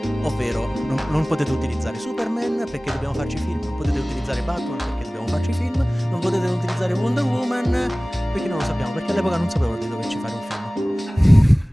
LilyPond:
<<
  \new Staff \with { instrumentName = "String section" } { \time 4/4 \key bes \mixolydian \tempo 4 = 63 <aes c'' g'' bes''>1 | <aes d'' f'' bes''>1~ | <aes d'' f'' bes''>1 | }
  \new Staff \with { instrumentName = "FM electric piano" } { \time 4/4 \key bes \mixolydian <bes c' ees' g'>8. <bes c' ees' g'>8. <bes c' ees' g'>4 <bes c' ees' g'>16 r8 <bes c' ees' aes'>8. | <aes c' d' f'>8. <aes c' d' f'>8. <aes c' d' f'>4 <aes c' d' f'>16 r8 <aes c' d' g'>8. | <aes c' d' f'>8. <aes c' d' f'>8. <aes c' d' f'>4 <aes c' d' f'>16 r8 <aes c' d' g'>8. | }
  \new Staff \with { instrumentName = "Analog synth bass" } { \clef bass \time 4/4 \key bes \mixolydian aes,,8 aes,,16 aes,,16 aes,,16 r16 ees,8 r8. ees,,16 ees,,8 ees,16 c,16 | bes,,8 bes,,16 r16 bes,,16 r16 f,8 bes,8 bes,4~ bes,16 r16 | bes,,8 bes,,16 bes,,16 bes,,16 r16 f,8 r2 | }
  \new DrumStaff \with { instrumentName = "Drums" } \drummode { \time 4/4 hh16 hh16 hh16 hh16 <hc hh>16 hh16 hh16 hh16 hh16 <hc hh>16 hh16 hh16 <hc hh>16 hh16 hh16 hh16 | <cymc hh bd tamb>16 hh16 <hh tamb>16 <hh tamb>16 <hc hh tamb>16 hh16 <hh tamb>16 <hh tamb>16 <hh bd tamb>16 hh16 <hh tamb>16 <hh tamb>16 <hc hh tamb>16 hh16 <hh tamb>16 <hh tamb>16 | <hh bd tamb>16 <hc hh>16 <hh tamb>16 <hh tamb>16 <hc hh tamb>16 hh16 <hh tamb>16 <hh tamb>16 <hh bd tamb>16 hh16 <hh tamb>16 <hh tamb>16 <hc hh tamb>16 hh16 <hh tamb>16 <hh tamb>16 | }
>>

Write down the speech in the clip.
ovvero non, non, potete utilizzare Superman perché dobbiamo farci film, non potete utilizzare Batman perché dobbiamo farci film, non potete utilizzare Wonder Woman perché non lo sappiamo, perché all'epoca non sapevano di doverci fare un film.